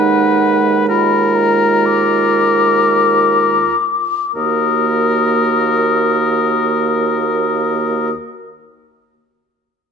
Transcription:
Already playing: D#2 G#3 D#4 B4 F#5
0.88 F4 A#4 B5
1.35 A#5
1.85 D6
4.34 D#2 A#3 F#4 A#4 D#6

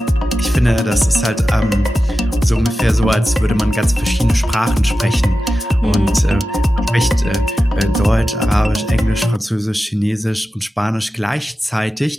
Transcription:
Already playing: G3 D#4 F4 C#5 D#6
0.08 kick, cabasa
0.21 A#1, cowbell
0.31 A#1 A#3, closed hi-hat, low conga, cabasa, claves
0.45 A#1, cabasa
0.55 kick, cabasa, claves
0.68 C#2
0.78 A#3, closed hi-hat, cabasa
0.92 A#1, cabasa, claves
1.02 kick, cowbell, cabasa
1.15 A#3, claves
1.25 closed hi-hat, cabasa
1.39 kick, cabasa
1.48 kick, cross-stick, cabasa, claves
1.62 A#3, cross-stick
1.72 A#1, cross-stick, closed hi-hat, cabasa, claves
1.85 cross-stick, cowbell, cabasa
1.95 F4, kick, cowbell, cabasa, claves
2.09 A#1
2.19 A#1 A#3, closed hi-hat, low conga, claves
2.25 C#5
2.32 A#1, cabasa
2.42 A#5, kick, cabasa
2.56 C#2, claves
2.66 A#3, closed hi-hat
2.79 A#1, cowbell, cabasa, claves
2.89 kick, cabasa
3.03 A#1 A#3, low conga
3.13 A#2, closed hi-hat, cabasa, claves
3.26 A#1, cabasa
3.36 kick, cross-stick, cabasa, claves
3.50 A#3, low conga
3.59 A#1, closed hi-hat, cowbell, cabasa
3.73 cabasa, claves
3.83 A#3, kick, cabasa
3.96 A#1, claves
4.06 A#1, closed hi-hat, low conga
4.20 A#1, cabasa
4.30 A#3, kick, cabasa, claves
4.43 C#2, cowbell
4.53 closed hi-hat, claves
4.67 A#1 A#3, cabasa
4.77 kick, cabasa
4.90 A#1, claves
5.00 A#2, closed hi-hat, cabasa
5.14 A#1 A#3, kick, cabasa, claves
5.24 kick, cross-stick, cowbell, cabasa
5.47 A#1 A#3, closed hi-hat, cabasa, claves
5.61 cabasa
5.70 kick, cabasa, claves
5.84 A#1
5.94 A#1 A#3, closed hi-hat, low conga
6.07 A#1, cowbell, cabasa, claves
6.17 kick, cabasa
6.31 C#2 A#3, claves
6.41 closed hi-hat
6.54 A#1, cabasa
6.64 kick, cabasa, claves
6.78 A#1 A#3, low conga
6.88 A#2, closed hi-hat, cowbell, cabasa, claves
7.01 A#1, cabasa
7.11 A#3, kick, cross-stick, cabasa
7.25 low conga, claves
7.34 A#1, closed hi-hat, cabasa
7.48 cabasa, claves
7.58 A#3, kick, cabasa
7.71 A#1, cowbell
7.81 A#1, closed hi-hat, low conga, cabasa, claves
7.95 A#1 A#3, cabasa
8.05 kick, cabasa, claves
8.18 C#2
8.28 closed hi-hat
8.42 A#1 A#3, cabasa, claves
8.52 kick, cowbell, cabasa
8.65 A#1, claves
8.75 G#3, closed hi-hat, cabasa
8.88 A#3, kick, cabasa
8.98 C4, kick, cross-stick, cabasa, claves
9.22 A#2 F3, closed hi-hat, cabasa, claves

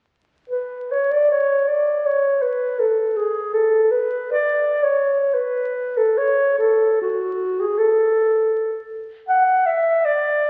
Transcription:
0.50 B4
0.92 C#5
1.11 D5
1.30 C#5
1.68 D5
2.06 C#5
2.42 B4
2.80 A4
3.16 G#4
3.53 A4
3.91 B4
4.32 D5
4.83 C#5
5.34 B4
5.97 A4
6.18 C#5
6.58 A4
7.01 F#4
7.60 G#4
7.78 A4
9.29 F#5
9.66 E5
10.05 D5

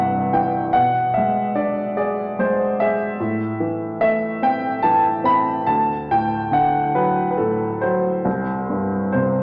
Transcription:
Already playing: C2 G2 C3 E3 D5 E5 F#5
0.33 E3 G5
0.73 B2 F#5
1.14 G#3 E5
1.55 D4 D5
1.97 G#4 D5
2.39 G#3 C5
2.80 G#4 E5
3.20 A2
3.60 E3
4.01 A3 E5
4.42 C4 G5
4.83 E3 A5
5.24 C4 B5
5.67 D2 A5
6.11 A2 G5
6.51 D3 F#5
6.95 F#3 B4
7.31 B4
7.38 A2 A4
7.81 F#3 C5
8.25 C2
8.69 G2
9.12 C3 C5

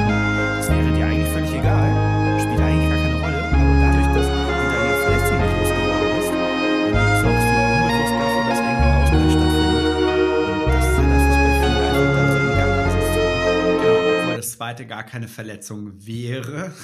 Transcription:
Already playing: G#1 D#3 G#3 C4 G#5
0.07 D#4 F5
0.38 C5
0.69 D#2 D#4 D#5
1.63 G#1 D#3 G#5
1.96 D#4
2.27 C5
2.57 D#2 D#4 D#5
3.23 F5
3.51 C#2 C#3 F3 C#4 G#4 G#5
3.85 F3
4.15 G#4 F#5
4.48 F4 F5
4.78 C#5
5.08 F#1 F4
5.39 F1 F3 C4 D#4 D#5
5.70 D#4
6.01 G#4
6.32 D#4 D#5
6.63 C5
6.94 G#1 D#4 F5
7.23 A#1 A#3 C#4 F4 G#5
7.56 C#5
7.88 F5 A#5
8.19 C#5 A#5
8.50 F5 G#5
8.79 C#2 C#5
9.10 D#2 D#3 D#4 F#4 A#4 F#5
9.43 F#4
9.73 A#4
10.04 F#4 D#5
10.34 A#4
10.66 C2 F#4 F5
10.98 C#2 C#3 F3 C#4 G#4 G#5
11.30 C#4
11.60 F3 F#5
11.92 C#4 F5
12.24 G#4
12.54 F#1 C#4
12.85 F1 F3 C4 D#4 A4 D#5
13.16 A4
13.47 C5
13.77 A4 D#5
14.09 C5

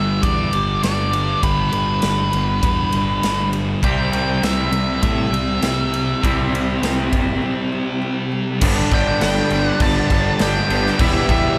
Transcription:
Already playing: G1 G2 D3 G3 B3 D4 G4 E5
0.23 E2 G2 D3 G3 B3 D5, kick, ride
0.53 G1 G3, ride
0.83 G1 G3 D5, snare, ride
1.13 G3, ride
1.43 G1 G2 D3 G3 B3 D4 G4 B4, kick, ride
1.72 G1 B3 B4, ride
2.02 G1 G3, snare, ride
2.32 G1 G3, ride
2.62 E2 G2 D3 G3 B3, kick, ride
2.91 G1 G3, ride
3.22 G1 G3, snare, ride
3.52 G3, ride
3.82 C2 C3 G3 C4 E4 G4 G5, kick, ride
3.86 C4
4.12 C2 C4, ride
4.42 C2 G3 E5, snare, ride
4.71 C2 G3, ride
5.03 A2 C3 G3 C4 E5, kick, ride
5.07 C4
5.32 C2 G3, ride
5.62 C2 G3, snare, ride
5.92 G3, ride
6.22 C2 C3 G3 C4 E4 G4, kick, ride
6.52 C2 C4, ride
6.82 C2 G3, snare, ride
7.12 F#1 G3, kick, ride
7.42 C3 G3 C4
7.72 G3
8.01 G3
8.32 G3
8.61 G1 G2 D3 G3 B3 D4 G4 A4 B4 D5 A5, kick, crash
8.92 G1 G2 D3 G3 B3 D4 A4 G5, kick, crash
9.21 G1 G2 D3 G3 B3 D4 G5, snare, crash
9.50 G1 G2 D3 G3 B3 D4, crash
9.66 F#5
9.79 G1 G2 D3 G3 B3 D4 A5, kick, crash
10.10 G1 G2 D3 G3 B3 D4 A4, kick, crash
10.38 G1 G2 D3 G3 B3 D4 G5, snare, crash
10.69 G1 G2 D3 G3 B3 D4, crash
10.87 snare
10.98 E1 E2 B2 E3 G3 B3 E4 G4 E5 B5, kick, crash
11.28 E1 E3 G3 B3 E4 G4, kick, crash

